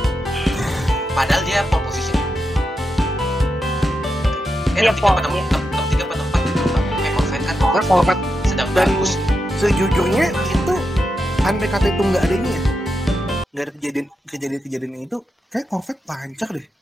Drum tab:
CC |----------------|----------------|----------------|----------------|
HH |x-o-x-o-x-o-x-o-|x-o-x-o-x-o-x-o-|x-o-x-o-x-o-x-o-|x-o-x-o-x-o-----|
SD |----o-------o---|----o-------o---|----o-------o---|----o-------oooo|
BD |o---o---o---o---|o---o---o---o---|o---o---o---o---|o---o---o---o---|

CC |x---------------|----------------|----------------|----------------|
HH |--o-x-o-x-o-x-o-|x-o-x-o-x-o-x-o-|x-o-x-o-x-o-x-o-|x-o-x-o-x-o-x-o-|
SD |----o-------o---|----o-------o---|----o-------o---|----o-------o---|
BD |o---o---o---o---|o---o---o---o-o-|----o---o---o---|o---o---o---o---|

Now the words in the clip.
padahal dia pole position ya? Gitu loh. Eh Iya, 63 apa pole, iya. 6, 63 apa 64 gitu lupa gue pokoknya Corvette kan Nah, Corvette, Corvette. sedang Dan- bagus gitu. sejujurnya itu andai kata itu nggak ada ini ya? Nggak ada kejadian kejadian kejadian itu kayak Corvette lancar deh.